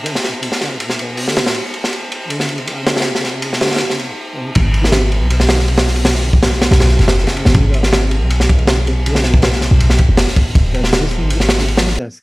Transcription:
<<
  \new Staff \with { instrumentName = "808-style bass" } { \clef bass \time 4/4 \key gis \minor \tempo 4 = 160 r1 | r1 | r1 | gis,,4.~ gis,,16 b,,2~ b,,16~ |
b,,4.~ b,,16 b,,8. fis,,8. r8 gis,,16 | gis,,4.~ gis,,16 b,,2~ b,,16~ | b,,4.~ b,,16 b,,8. r16 fis,,8 r8. | dis,,4.~ dis,,16 gis,,2~ gis,,16 | }
  \new DrumStaff \with { instrumentName = "Drums" } \drummode { \time 4/4 cymr16 sn16 <cymr sn>8 cymr16 sn16 <cymr sn>8 cymr16 sn16 cymr8 hho16 sn16 <cymr sn>16 <cymr sn>16 | cymr8 cymr16 sn16 cymr8 cymr8 cymr16 sn16 cymr16 cymr16 cymr8 <cymr sn>16 <cymr sn>32 <cymr sn>32 | cymr16 sn16 <cymr sn>8 cymr16 sn16 <cymr sn>32 <cymr sn>32 <cymr sn>32 <cymr sn>32 cymr16 sn16 cymr8 r4 | <cymc bd cymr>8 cymr16 sn16 <cymr sn>8 cymr8 cymr16 sn16 <hho sn>16 sn16 cymr16 <hho sn>16 sn16 cymr16 |
<hho sn>16 sn16 cymr16 bd16 <cymr sn>16 sn16 <cymr sn>16 <cymr sn>16 <cymr sn>16 sn16 <cymr sn>16 <cymr sn>16 sn16 <cymr sn>16 cymr16 sn16 | <bd cymr>8 cymr16 sn16 <cymr sn>8 cymr8 cymr16 sn16 <bd cymr>16 cymr16 <cymr sn>8 cymr8 | cymr16 sn16 <cymr sn>16 bd16 <cymr sn>16 sn16 <cymr sn>8 cymr16 sn16 <bd cymr>8 <hho sn>16 sn16 <bd cymr>8 | <bd cymr>8 cymr16 sn16 <cymr sn>8 cymr8 cymr16 sn16 <hho sn>16 sn16 cymr16 <hho sn>16 sn16 cymr16 | }
>>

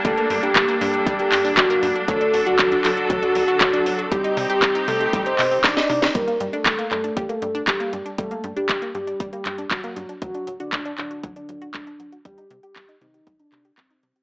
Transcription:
<<
  \new Staff \with { instrumentName = "Soft synth lead" } { \time 4/4 \key g \minor \tempo 4 = 118 a'8. g'8. g'8. g'8. fis'8. r16 | a'8. fis'8. fis'8. fis'8. fis'8. r16 | g'8. g'8. a'8. c''8. d''8. r16 | bes'8. a'8. a'8. a'8. g'8. r16 |
a'8. g'8. g'8. g'8. fis'8. r16 | fis'8. d'8. d'8. d'8. d'8. r16 | g'8. g'8. ees'8. d'8. c'8. r16 | }
  \new Staff \with { instrumentName = "String section" } { \time 4/4 \key g \minor << { <g bes a'>1 | <d fis' a'>1 | <ees' g'>1 | r1 |
r1 | r1 | r1 | } \\ { d'1~ | d'1 | c'1 | r1 |
r1 | r1 | r1 | } >> }
  \new Staff \with { instrumentName = "Synth arpeggio sound" } { \time 4/4 \key g \minor g16 bes16 g16 d'16 g16 bes16 g16 d'16 g16 bes16 g16 d'16 g16 bes16 g16 d'16 | fis16 d'16 fis16 fis'16 fis16 d'16 fis16 fis'16 fis16 d'16 fis16 fis'16 fis16 d'16 fis16 fis'16 | g16 ees'16 g16 g'16 g16 ees'16 g16 g'16 g16 ees'16 ees''16 c'16 ees'16 ees''16 ees'16 ees'16 | g16 bes16 g16 d'16 g16 bes16 g16 d'16 g16 bes16 g16 d'16 g16 bes16 g16 d'16 |
g16 bes16 g16 d'16 g16 bes16 g16 d'16 g16 bes16 g16 d'16 g16 bes16 g16 d'16 | fis16 d'16 fis16 fis'16 fis16 d'16 fis16 fis'16 fis16 d'16 fis16 fis'16 fis16 d'16 fis16 fis'16 | g16 ees'16 g16 g'16 g16 ees'16 g16 g'16 g16 ees'16 g16 g'16 g16 ees'16 g16 g'16 | }
  \new Staff \with { instrumentName = "Analog synth bass" } { \clef bass \time 4/4 \key g \minor g,,8 g,8 g,,8 g,8 g,,8 g,8 g,,8 g,8 | d,8 d,,8 d,8 d,,8 d,8 d,,8 d,8 d,,8 | c,8 c8 c,8 c8 c,8 c8 c,8 c8 | g,,8 g,8 g,,8 g,8 g,,8 g,8 g,,8 g,8 |
g,,8 g,8 g,,8 g,8 g,,8 g,8 g,,8 g,8 | d,8 d,,8 d,8 d,,8 d,8 d,,8 d,8 d,,8 | c,8 c8 c,8 c8 c,8 c8 c,8 c8 | }
  \new DrumStaff \with { instrumentName = "Drums" } \drummode { \time 4/4 <hh bd>16 hh16 hho16 hh16 <hc hh bd>16 hh16 hho16 hh16 <hh bd>16 hh16 <hc hho>16 hho16 <hc hh bd>16 hh16 hho16 hh16 | <hh bd>16 hh16 hho16 hh16 <hc hh bd>16 hh16 <hc hho>16 hh16 <hh bd>16 hh16 hho16 hh16 <hc hh bd>16 hh16 hho16 hh16 | <hh bd>16 hh16 hho16 hh16 <hc hh bd>16 hh16 hho16 hh16 <hh bd>16 hh16 <hc hho>16 hho16 <hc hh bd sn>16 <hh sn>16 hho16 <hh sn>16 | <hh bd>16 hh16 hh16 hh16 <hc hh bd>16 hh16 <hc hh>16 hh16 <hh bd>16 hh16 hh16 hh16 <hc hh bd>16 hh16 hh16 hh16 |
<hh bd>16 hh16 hh16 hh16 <hc hh bd>16 hh16 hh16 hh16 <hh bd>16 hh16 <hc hh>16 hh16 <hc hh bd>16 hh16 hh16 hh16 | <hh bd>16 hh16 hh16 hh16 <hc hh bd>16 hh16 <hc hh>16 hh16 <hh bd>16 hh16 hh16 hh16 <hc hh bd>16 hh16 hh16 hh16 | <hh bd>16 hh16 hh16 hh16 <hc hh bd>16 hh16 hh16 hh16 <hh bd>16 hh16 <hc hh>16 hh16 <hc hh bd>16 hh16 hh16 hh16 | }
>>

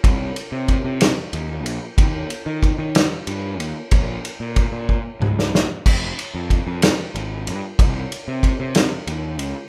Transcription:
<<
  \new Staff \with { instrumentName = "Picked electric bass" } { \clef bass \time 6/8 \key c \phrygian \tempo 4. = 62 c,8 r16 c8 c8 r16 ees,8 bes,,16 r16 | ees,8 r16 ees8 ees8 r16 g,8 ees,16 r16 | bes,,8 r16 bes,8 bes,8 r16 des,8 bes,,16 r16 | f,,8 r16 f,8 f,8 r16 aes,,8 g,16 r16 |
c,8 r16 c8 c8 r16 ees,8 des,16 r16 | }
  \new DrumStaff \with { instrumentName = "Drums" } \drummode { \time 6/8 <bd cymr>8 cymr8 <bd cymr>8 <cymr sn>8 cymr8 cymr8 | <bd cymr>8 cymr8 <bd cymr>8 <cymr sn>8 cymr8 cymr8 | <bd cymr>8 cymr8 <bd cymr>8 bd8 toml16 sn16 sn8 | <cymc bd>8 cymr8 <bd cymr>8 <cymr sn>8 cymr8 cymr8 |
<bd cymr>8 cymr8 <bd cymr>8 <cymr sn>8 cymr8 cymr8 | }
>>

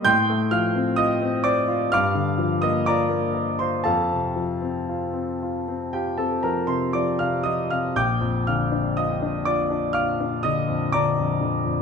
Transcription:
<<
  \new Staff \with { instrumentName = "Grand piano" } { \time 4/4 \key bes \major \tempo 4 = 61 <g'' c''' g'''>8 <f'' f'''>8 <ees'' ees'''>8 <d'' d'''>8 <f'' d''' f'''>8. <ees'' ees'''>16 <d'' bes'' d'''>8. <c'' c'''>16 | <a' f'' a''>2 <g' g''>16 <a' a''>16 <bes' bes''>16 <c'' c'''>16 <d'' d'''>16 <f'' f'''>16 <ees'' ees'''>16 <f'' f'''>16 | <g'' d''' g'''>8 <f'' f'''>8 <ees'' ees'''>8 <d'' d'''>8 <f'' d''' f'''>8 <ees'' ees'''>8 <d'' bes'' d'''>4 | }
  \new Staff \with { instrumentName = "Grand piano" } { \time 4/4 \key bes \major a,16 a16 f16 c'16 f'16 c'16 c''16 f'16 g,16 d16 f16 bes16 f'16 bes16 bes'16 f'16 | f,16 c16 f16 c'16 f'16 c'16 f'16 c'16 f'16 c'16 f16 c16 f16 c16 f16 c16 | bes,,16 f,16 d16 d'16 f'16 d'16 f'16 d'16 f'16 d'16 d16 f,16 d16 f,16 d16 f,16 | }
>>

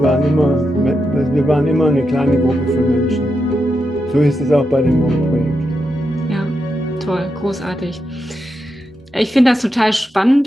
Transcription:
<<
  \new Staff \with { instrumentName = "Ambient pad" } { \time 6/8 \key ees \minor \tempo 4. = 45 <ces' aes' ces''>2.~ | <ces' aes' ces''>2. | <bes ges' des''>2.~ | <bes ges' des''>2. | }
  \new Staff \with { instrumentName = "Felt piano" } { \time 6/8 \key ees \minor ees''8 des''2~ des''8 | ces''8 aes'4 aes'4. | <ees, ees ges des' ees' bes' des''>2.~ | <ees, ees ges des' ees' bes' des''>2. | }
  \new Staff \with { instrumentName = "Felt piano" } { \time 6/8 \key ees \minor f,8 f8 aes8 ces'8 aes'8 ces'8 | f,8 f8 aes8 ces'8 aes'8 ces'8 | r2. | r2. | }
>>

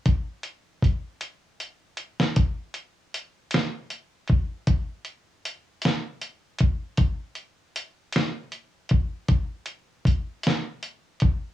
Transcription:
\new DrumStaff \with { instrumentName = "Drums" } \drummode { \time 6/8 \tempo 4. = 52 <hh bd>8 hh8 <hh bd>8 hh8 hh8 hh16 sn16 | <hh bd>8 hh8 hh8 <hh sn>8 hh8 <hh bd>8 | <hh bd>8 hh8 hh8 <hh sn>8 hh8 <hh bd>8 | <hh bd>8 hh8 hh8 <hh sn>8 hh8 <hh bd>8 |
<hh bd>8 hh8 <hh bd>8 <hh sn>8 hh8 <hh bd>8 | }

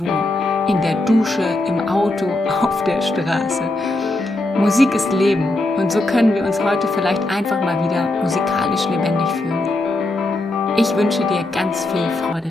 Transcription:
\new Staff \with { instrumentName = "Clean electric guitar" } { \time 12/8 \key g \mixolydian \tempo 4. = 117 << { <d d' g'>8 d'8 g'4 d'8 b8 r8 d'8 e'4 b16 r16 g8~ | g8 d'8 g'4 d'8 b8 r8 c'8 e'4 c'8 a8 | r8 d'8 e'16 g'4.~ g'16 r8 d'8 e'4 b16 d'16 g8~ | g8 d'8 e'16 g'8. d'8 b8 r8 c'8 e'4 c'8 a8 |
<d b d' g'>8 g'4 b8 d'8 g'8 r8 e'8 d'8 g8 d'8 e'8 | r8 g'8 d'8 b8 d'8 g'8 r8 e'8 c'8 g16 a16 c'8 e'8 | } \\ { g,4 d4 g,4 c4 e4 g,4 | g,4 d4 g,4 f,4 f4 c4 | g,4 d8 g,8 a,8 b,8 c4 e4 g,4 | g,4 d4 g,4 r4 f4 c4 |
g,4 d4 g,4 c4 e4 g,4 | g,4 d4 g,4 f,4 f4 c4 | } >> }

